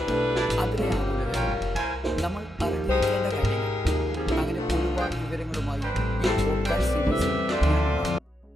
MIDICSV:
0, 0, Header, 1, 7, 480
1, 0, Start_track
1, 0, Key_signature, 0, "major"
1, 0, Tempo, 419287
1, 1049, Time_signature, 4, 2, 24, 8
1, 9370, End_track
2, 0, Start_track
2, 0, Title_t, "Trumpet section"
2, 0, Program_c, 0, 61
2, 405, Note_on_c, 0, 81, 99
2, 407, Note_on_c, 0, 64, 81
2, 407, Note_on_c, 0, 71, 82
2, 408, Note_on_c, 0, 74, 70
2, 515, Note_off_c, 0, 81, 0
2, 516, Note_off_c, 0, 71, 0
2, 517, Note_off_c, 0, 64, 0
2, 517, Note_off_c, 0, 74, 0
2, 1531, Note_on_c, 0, 65, 66
2, 1531, Note_on_c, 0, 79, 83
2, 1532, Note_on_c, 0, 70, 72
2, 1532, Note_on_c, 0, 73, 67
2, 1744, Note_off_c, 0, 65, 0
2, 1744, Note_off_c, 0, 79, 0
2, 1745, Note_off_c, 0, 70, 0
2, 1745, Note_off_c, 0, 73, 0
2, 2012, Note_on_c, 0, 72, 82
2, 2013, Note_on_c, 0, 64, 83
2, 2013, Note_on_c, 0, 80, 97
2, 2016, Note_on_c, 0, 70, 78
2, 2225, Note_off_c, 0, 64, 0
2, 2225, Note_off_c, 0, 72, 0
2, 2225, Note_off_c, 0, 80, 0
2, 2227, Note_off_c, 0, 70, 0
2, 5690, Note_on_c, 0, 68, 65
2, 5693, Note_on_c, 0, 62, 83
2, 5694, Note_on_c, 0, 72, 72
2, 5694, Note_on_c, 0, 79, 83
2, 5798, Note_off_c, 0, 68, 0
2, 5800, Note_off_c, 0, 62, 0
2, 5800, Note_off_c, 0, 72, 0
2, 5800, Note_off_c, 0, 79, 0
2, 6654, Note_on_c, 0, 79, 84
2, 6655, Note_on_c, 0, 72, 76
2, 6656, Note_on_c, 0, 62, 79
2, 6657, Note_on_c, 0, 71, 75
2, 7259, Note_off_c, 0, 79, 0
2, 7260, Note_off_c, 0, 62, 0
2, 7260, Note_off_c, 0, 72, 0
2, 7261, Note_off_c, 0, 71, 0
2, 7610, Note_on_c, 0, 79, 81
2, 7613, Note_on_c, 0, 62, 72
2, 7613, Note_on_c, 0, 71, 66
2, 7614, Note_on_c, 0, 72, 71
2, 7718, Note_off_c, 0, 79, 0
2, 7720, Note_off_c, 0, 62, 0
2, 7720, Note_off_c, 0, 71, 0
2, 7720, Note_off_c, 0, 72, 0
2, 8572, Note_on_c, 0, 74, 88
2, 8573, Note_on_c, 0, 76, 87
2, 8574, Note_on_c, 0, 62, 87
2, 8574, Note_on_c, 0, 72, 83
2, 9179, Note_off_c, 0, 74, 0
2, 9179, Note_off_c, 0, 76, 0
2, 9180, Note_off_c, 0, 62, 0
2, 9180, Note_off_c, 0, 72, 0
2, 9370, End_track
3, 0, Start_track
3, 0, Title_t, "Saxophone section"
3, 0, Program_c, 1, 65
3, 0, Note_on_c, 1, 55, 76
3, 0, Note_on_c, 1, 62, 85
3, 0, Note_on_c, 1, 64, 86
3, 0, Note_on_c, 1, 71, 105
3, 864, Note_off_c, 1, 55, 0
3, 864, Note_off_c, 1, 64, 0
3, 865, Note_off_c, 1, 71, 0
3, 866, Note_off_c, 1, 62, 0
3, 931, Note_on_c, 1, 69, 87
3, 933, Note_on_c, 1, 62, 68
3, 934, Note_on_c, 1, 55, 70
3, 937, Note_on_c, 1, 64, 69
3, 1071, Note_off_c, 1, 69, 0
3, 1072, Note_off_c, 1, 62, 0
3, 1073, Note_off_c, 1, 55, 0
3, 1074, Note_off_c, 1, 64, 0
3, 1096, Note_on_c, 1, 53, 77
3, 1098, Note_on_c, 1, 61, 75
3, 1099, Note_on_c, 1, 58, 71
3, 1099, Note_on_c, 1, 67, 89
3, 1390, Note_off_c, 1, 53, 0
3, 1391, Note_off_c, 1, 58, 0
3, 1391, Note_off_c, 1, 61, 0
3, 1391, Note_off_c, 1, 67, 0
3, 1415, Note_on_c, 1, 55, 66
3, 1420, Note_on_c, 1, 65, 74
3, 1422, Note_on_c, 1, 61, 77
3, 1422, Note_on_c, 1, 70, 95
3, 2032, Note_off_c, 1, 55, 0
3, 2035, Note_off_c, 1, 65, 0
3, 2036, Note_off_c, 1, 61, 0
3, 2353, Note_off_c, 1, 70, 0
3, 3307, Note_on_c, 1, 56, 95
3, 3308, Note_on_c, 1, 67, 93
3, 3309, Note_on_c, 1, 63, 88
3, 3312, Note_on_c, 1, 72, 102
3, 3743, Note_off_c, 1, 56, 0
3, 3743, Note_off_c, 1, 67, 0
3, 3744, Note_off_c, 1, 63, 0
3, 3746, Note_off_c, 1, 72, 0
3, 3790, Note_on_c, 1, 56, 90
3, 3794, Note_on_c, 1, 63, 87
3, 3794, Note_on_c, 1, 70, 100
3, 3796, Note_on_c, 1, 67, 91
3, 4691, Note_off_c, 1, 56, 0
3, 4693, Note_off_c, 1, 63, 0
3, 4694, Note_off_c, 1, 70, 0
3, 4695, Note_off_c, 1, 67, 0
3, 4758, Note_on_c, 1, 68, 83
3, 4760, Note_on_c, 1, 55, 73
3, 4762, Note_on_c, 1, 51, 74
3, 4763, Note_on_c, 1, 60, 73
3, 4904, Note_off_c, 1, 68, 0
3, 4905, Note_off_c, 1, 51, 0
3, 4905, Note_off_c, 1, 55, 0
3, 4906, Note_off_c, 1, 60, 0
3, 4925, Note_on_c, 1, 57, 68
3, 4926, Note_on_c, 1, 64, 85
3, 4928, Note_on_c, 1, 60, 76
3, 4929, Note_on_c, 1, 53, 74
3, 5060, Note_off_c, 1, 57, 0
3, 5060, Note_off_c, 1, 64, 0
3, 5062, Note_off_c, 1, 53, 0
3, 5062, Note_off_c, 1, 60, 0
3, 5246, Note_on_c, 1, 59, 68
3, 5248, Note_on_c, 1, 57, 66
3, 5251, Note_on_c, 1, 62, 72
3, 5252, Note_on_c, 1, 65, 90
3, 5824, Note_off_c, 1, 59, 0
3, 5825, Note_off_c, 1, 57, 0
3, 6142, Note_off_c, 1, 62, 0
3, 6143, Note_off_c, 1, 65, 0
3, 7157, Note_on_c, 1, 69, 81
3, 7159, Note_on_c, 1, 64, 76
3, 7162, Note_on_c, 1, 55, 77
3, 7162, Note_on_c, 1, 60, 74
3, 7589, Note_off_c, 1, 69, 0
3, 7590, Note_off_c, 1, 64, 0
3, 7591, Note_off_c, 1, 55, 0
3, 7591, Note_off_c, 1, 60, 0
3, 7649, Note_on_c, 1, 60, 79
3, 7650, Note_on_c, 1, 67, 82
3, 7650, Note_on_c, 1, 71, 85
3, 7650, Note_on_c, 1, 74, 102
3, 8107, Note_off_c, 1, 60, 0
3, 8107, Note_off_c, 1, 71, 0
3, 8108, Note_off_c, 1, 67, 0
3, 8108, Note_off_c, 1, 74, 0
3, 8128, Note_on_c, 1, 60, 91
3, 8130, Note_on_c, 1, 67, 88
3, 8131, Note_on_c, 1, 71, 90
3, 8132, Note_on_c, 1, 76, 102
3, 8587, Note_off_c, 1, 60, 0
3, 8588, Note_off_c, 1, 67, 0
3, 8588, Note_off_c, 1, 71, 0
3, 8588, Note_off_c, 1, 76, 0
3, 8603, Note_on_c, 1, 69, 90
3, 8603, Note_on_c, 1, 74, 95
3, 8604, Note_on_c, 1, 60, 88
3, 8604, Note_on_c, 1, 65, 90
3, 9370, Note_off_c, 1, 60, 0
3, 9370, Note_off_c, 1, 65, 0
3, 9370, Note_off_c, 1, 69, 0
3, 9370, Note_off_c, 1, 74, 0
3, 9370, End_track
4, 0, Start_track
4, 0, Title_t, "Upright piano"
4, 0, Program_c, 2, 0
4, 86, Note_on_c, 2, 57, 60
4, 93, Note_on_c, 2, 62, 52
4, 96, Note_on_c, 2, 67, 55
4, 100, Note_on_c, 2, 71, 61
4, 821, Note_off_c, 2, 57, 0
4, 824, Note_off_c, 2, 62, 0
4, 826, Note_off_c, 2, 67, 0
4, 828, Note_off_c, 2, 71, 0
4, 884, Note_on_c, 2, 55, 61
4, 895, Note_on_c, 2, 60, 49
4, 897, Note_on_c, 2, 65, 56
4, 902, Note_on_c, 2, 73, 58
4, 1031, Note_off_c, 2, 55, 0
4, 1037, Note_off_c, 2, 60, 0
4, 1038, Note_off_c, 2, 65, 0
4, 1040, Note_off_c, 2, 73, 0
4, 2330, Note_on_c, 2, 58, 58
4, 2338, Note_on_c, 2, 63, 54
4, 2341, Note_on_c, 2, 68, 51
4, 2345, Note_on_c, 2, 72, 63
4, 2474, Note_off_c, 2, 58, 0
4, 2478, Note_off_c, 2, 63, 0
4, 2479, Note_off_c, 2, 68, 0
4, 2481, Note_off_c, 2, 72, 0
4, 2976, Note_on_c, 2, 53, 60
4, 2981, Note_on_c, 2, 63, 54
4, 2984, Note_on_c, 2, 58, 60
4, 2988, Note_on_c, 2, 67, 74
4, 3257, Note_off_c, 2, 53, 0
4, 3260, Note_off_c, 2, 63, 0
4, 3261, Note_off_c, 2, 58, 0
4, 3264, Note_off_c, 2, 67, 0
4, 4410, Note_on_c, 2, 58, 53
4, 4411, Note_on_c, 2, 53, 56
4, 4423, Note_on_c, 2, 67, 63
4, 4424, Note_on_c, 2, 63, 52
4, 4887, Note_off_c, 2, 67, 0
4, 4889, Note_off_c, 2, 53, 0
4, 4889, Note_off_c, 2, 58, 0
4, 4889, Note_on_c, 2, 57, 48
4, 4891, Note_on_c, 2, 52, 50
4, 4895, Note_off_c, 2, 63, 0
4, 4897, Note_on_c, 2, 62, 50
4, 4904, Note_on_c, 2, 67, 56
4, 5174, Note_off_c, 2, 57, 0
4, 5175, Note_off_c, 2, 52, 0
4, 5178, Note_off_c, 2, 62, 0
4, 5181, Note_off_c, 2, 67, 0
4, 8090, Note_on_c, 2, 50, 54
4, 8095, Note_on_c, 2, 55, 50
4, 8103, Note_on_c, 2, 60, 48
4, 8105, Note_on_c, 2, 64, 62
4, 8234, Note_off_c, 2, 50, 0
4, 8236, Note_off_c, 2, 55, 0
4, 8240, Note_off_c, 2, 60, 0
4, 8241, Note_off_c, 2, 64, 0
4, 9370, End_track
5, 0, Start_track
5, 0, Title_t, "Steel-string acoustic guitar"
5, 0, Program_c, 3, 25
5, 6811, Note_on_c, 3, 45, 51
5, 6826, Note_on_c, 3, 55, 51
5, 6831, Note_on_c, 3, 60, 51
5, 6838, Note_on_c, 3, 62, 54
5, 7143, Note_off_c, 3, 45, 0
5, 7150, Note_off_c, 3, 55, 0
5, 7153, Note_off_c, 3, 60, 0
5, 7157, Note_off_c, 3, 62, 0
5, 7297, Note_on_c, 3, 45, 56
5, 7305, Note_on_c, 3, 55, 53
5, 7313, Note_on_c, 3, 60, 60
5, 7320, Note_on_c, 3, 62, 57
5, 7626, Note_off_c, 3, 45, 0
5, 7630, Note_off_c, 3, 55, 0
5, 7634, Note_off_c, 3, 60, 0
5, 7638, Note_off_c, 3, 62, 0
5, 7768, Note_on_c, 3, 45, 47
5, 7780, Note_on_c, 3, 55, 43
5, 7787, Note_on_c, 3, 60, 52
5, 7796, Note_on_c, 3, 62, 53
5, 8102, Note_off_c, 3, 45, 0
5, 8108, Note_off_c, 3, 55, 0
5, 8111, Note_off_c, 3, 60, 0
5, 8116, Note_off_c, 3, 62, 0
5, 8250, Note_on_c, 3, 45, 55
5, 8254, Note_on_c, 3, 55, 53
5, 8264, Note_on_c, 3, 60, 61
5, 8269, Note_on_c, 3, 62, 65
5, 8583, Note_off_c, 3, 45, 0
5, 8585, Note_off_c, 3, 55, 0
5, 8590, Note_off_c, 3, 60, 0
5, 8592, Note_off_c, 3, 62, 0
5, 8726, Note_on_c, 3, 50, 46
5, 8736, Note_on_c, 3, 53, 45
5, 8741, Note_on_c, 3, 60, 49
5, 8749, Note_on_c, 3, 64, 53
5, 9061, Note_off_c, 3, 50, 0
5, 9066, Note_off_c, 3, 53, 0
5, 9068, Note_off_c, 3, 60, 0
5, 9072, Note_off_c, 3, 64, 0
5, 9212, Note_on_c, 3, 50, 68
5, 9219, Note_on_c, 3, 53, 68
5, 9226, Note_on_c, 3, 60, 71
5, 9233, Note_on_c, 3, 64, 75
5, 9370, Note_off_c, 3, 50, 0
5, 9370, Note_off_c, 3, 53, 0
5, 9370, Note_off_c, 3, 60, 0
5, 9370, Note_off_c, 3, 64, 0
5, 9370, End_track
6, 0, Start_track
6, 0, Title_t, "Upright bass"
6, 0, Program_c, 4, 32
6, 87, Note_on_c, 4, 35, 77
6, 554, Note_off_c, 4, 35, 0
6, 559, Note_on_c, 4, 33, 84
6, 1029, Note_off_c, 4, 33, 0
6, 1036, Note_on_c, 4, 31, 79
6, 1507, Note_off_c, 4, 31, 0
6, 1518, Note_on_c, 4, 34, 86
6, 1679, Note_off_c, 4, 34, 0
6, 1679, Note_on_c, 4, 31, 57
6, 1833, Note_off_c, 4, 31, 0
6, 1840, Note_on_c, 4, 29, 65
6, 1992, Note_off_c, 4, 29, 0
6, 2002, Note_on_c, 4, 36, 76
6, 2470, Note_off_c, 4, 36, 0
6, 2481, Note_on_c, 4, 40, 86
6, 2949, Note_off_c, 4, 40, 0
6, 2962, Note_on_c, 4, 41, 84
6, 3120, Note_off_c, 4, 41, 0
6, 3120, Note_on_c, 4, 39, 56
6, 3284, Note_off_c, 4, 39, 0
6, 3289, Note_on_c, 4, 36, 66
6, 3434, Note_off_c, 4, 36, 0
6, 3441, Note_on_c, 4, 43, 87
6, 3909, Note_off_c, 4, 43, 0
6, 3925, Note_on_c, 4, 44, 79
6, 4392, Note_off_c, 4, 44, 0
6, 4407, Note_on_c, 4, 39, 84
6, 4873, Note_off_c, 4, 39, 0
6, 4883, Note_on_c, 4, 35, 87
6, 5350, Note_off_c, 4, 35, 0
6, 5367, Note_on_c, 4, 36, 84
6, 5832, Note_off_c, 4, 36, 0
6, 5841, Note_on_c, 4, 34, 78
6, 6310, Note_off_c, 4, 34, 0
6, 6323, Note_on_c, 4, 32, 86
6, 6790, Note_off_c, 4, 32, 0
6, 6806, Note_on_c, 4, 33, 78
6, 7272, Note_off_c, 4, 33, 0
6, 7284, Note_on_c, 4, 31, 86
6, 7751, Note_off_c, 4, 31, 0
6, 7763, Note_on_c, 4, 35, 72
6, 8228, Note_off_c, 4, 35, 0
6, 8235, Note_on_c, 4, 40, 88
6, 8707, Note_off_c, 4, 40, 0
6, 8717, Note_on_c, 4, 38, 89
6, 9184, Note_off_c, 4, 38, 0
6, 9190, Note_on_c, 4, 41, 83
6, 9352, Note_off_c, 4, 41, 0
6, 9370, End_track
7, 0, Start_track
7, 0, Title_t, "Drums"
7, 93, Note_on_c, 9, 51, 60
7, 208, Note_off_c, 9, 51, 0
7, 407, Note_on_c, 9, 38, 60
7, 522, Note_off_c, 9, 38, 0
7, 573, Note_on_c, 9, 44, 59
7, 573, Note_on_c, 9, 51, 68
7, 688, Note_off_c, 9, 44, 0
7, 688, Note_off_c, 9, 51, 0
7, 887, Note_on_c, 9, 51, 43
7, 1001, Note_off_c, 9, 51, 0
7, 1051, Note_on_c, 9, 51, 62
7, 1166, Note_off_c, 9, 51, 0
7, 1530, Note_on_c, 9, 44, 63
7, 1530, Note_on_c, 9, 51, 75
7, 1644, Note_off_c, 9, 44, 0
7, 1644, Note_off_c, 9, 51, 0
7, 1852, Note_on_c, 9, 51, 46
7, 1966, Note_off_c, 9, 51, 0
7, 2014, Note_on_c, 9, 51, 64
7, 2128, Note_off_c, 9, 51, 0
7, 2332, Note_on_c, 9, 38, 44
7, 2447, Note_off_c, 9, 38, 0
7, 2498, Note_on_c, 9, 44, 52
7, 2498, Note_on_c, 9, 51, 66
7, 2612, Note_off_c, 9, 44, 0
7, 2612, Note_off_c, 9, 51, 0
7, 2978, Note_on_c, 9, 51, 60
7, 3093, Note_off_c, 9, 51, 0
7, 3460, Note_on_c, 9, 44, 61
7, 3460, Note_on_c, 9, 51, 74
7, 3575, Note_off_c, 9, 44, 0
7, 3575, Note_off_c, 9, 51, 0
7, 3782, Note_on_c, 9, 51, 49
7, 3896, Note_off_c, 9, 51, 0
7, 3945, Note_on_c, 9, 51, 61
7, 4059, Note_off_c, 9, 51, 0
7, 4425, Note_on_c, 9, 44, 55
7, 4425, Note_on_c, 9, 51, 66
7, 4539, Note_off_c, 9, 44, 0
7, 4539, Note_off_c, 9, 51, 0
7, 4742, Note_on_c, 9, 51, 40
7, 4857, Note_off_c, 9, 51, 0
7, 4903, Note_on_c, 9, 51, 63
7, 5017, Note_off_c, 9, 51, 0
7, 5376, Note_on_c, 9, 44, 54
7, 5376, Note_on_c, 9, 51, 74
7, 5490, Note_off_c, 9, 44, 0
7, 5490, Note_off_c, 9, 51, 0
7, 5697, Note_on_c, 9, 51, 46
7, 5811, Note_off_c, 9, 51, 0
7, 5857, Note_on_c, 9, 51, 60
7, 5971, Note_off_c, 9, 51, 0
7, 6340, Note_on_c, 9, 44, 46
7, 6340, Note_on_c, 9, 51, 70
7, 6455, Note_off_c, 9, 44, 0
7, 6455, Note_off_c, 9, 51, 0
7, 6662, Note_on_c, 9, 51, 39
7, 6776, Note_off_c, 9, 51, 0
7, 6823, Note_on_c, 9, 51, 55
7, 6937, Note_off_c, 9, 51, 0
7, 7138, Note_on_c, 9, 38, 85
7, 7140, Note_on_c, 9, 51, 66
7, 7252, Note_off_c, 9, 38, 0
7, 7254, Note_off_c, 9, 51, 0
7, 7300, Note_on_c, 9, 44, 59
7, 7415, Note_off_c, 9, 44, 0
7, 7614, Note_on_c, 9, 51, 74
7, 7728, Note_off_c, 9, 51, 0
7, 7774, Note_on_c, 9, 38, 36
7, 7888, Note_off_c, 9, 38, 0
7, 8091, Note_on_c, 9, 36, 57
7, 8206, Note_off_c, 9, 36, 0
7, 8257, Note_on_c, 9, 44, 52
7, 8257, Note_on_c, 9, 51, 66
7, 8371, Note_off_c, 9, 44, 0
7, 8371, Note_off_c, 9, 51, 0
7, 8571, Note_on_c, 9, 38, 42
7, 8574, Note_on_c, 9, 51, 45
7, 8686, Note_off_c, 9, 38, 0
7, 8688, Note_off_c, 9, 51, 0
7, 8734, Note_on_c, 9, 51, 60
7, 8849, Note_off_c, 9, 51, 0
7, 9213, Note_on_c, 9, 44, 53
7, 9213, Note_on_c, 9, 51, 68
7, 9327, Note_off_c, 9, 44, 0
7, 9327, Note_off_c, 9, 51, 0
7, 9370, End_track
0, 0, End_of_file